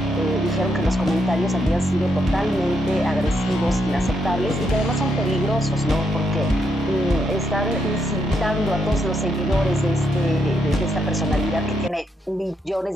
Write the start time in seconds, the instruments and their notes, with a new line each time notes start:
Already playing: picked electric bass C#1, distorted electric guitar C#2 G#2 C#3
0.46 crash
0.85 picked electric bass B1, distorted electric guitar B2 F#3 B3, kick
1.06 snare, crash
1.66 picked electric bass F#1, distorted electric guitar F#2 C#3 F#3, kick, crash
2.26 picked electric bass C#1, distorted electric guitar C#2 G#2 C#3, kick, crash
2.88 crash
3.26 picked electric bass B1, distorted electric guitar B2 F#3 B3, kick
3.50 snare
3.68 kick
3.98 kick
4.08 picked electric bass F#1, distorted electric guitar F#2 C#3 F#3, kick
4.50 snare
4.60 snare
4.68 picked electric bass C#1, distorted electric guitar C#2 G#2 C#3, kick, crash
5.30 crash
5.88 picked electric bass G#1, distorted electric guitar G#2 D#3 G#3, kick, snare, crash
6.41 snare
6.50 picked electric bass C#1, distorted electric guitar C#2 G#2 C#3, kick, crash
7.10 picked electric bass C#1, distorted electric guitar C#2 G#2 C#3, kick, crash
7.71 crash
8.30 picked electric bass G#1, distorted electric guitar G#2 D#3 G#3, kick, snare, crash
8.90 picked electric bass C#1, distorted electric guitar C#2 G#2 C#3, kick, crash
9.50 picked electric bass C#1, distorted electric guitar C#2 G#2 C#3, kick, crash
10.12 crash
10.71 picked electric bass G#1, distorted electric guitar G#2 D#3 G#3, kick, snare, crash
11.23 snare
11.31 picked electric bass C#1, distorted electric guitar C#2 G#2 C#3, kick, crash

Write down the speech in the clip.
Eh, dijeron que los comentarios habían sido totalmente agresivos, inaceptables y que además son peligrosos, ¿no? Porque mm, están incitando a todos los seguidores de, este, de, esta personalidad que tiene millones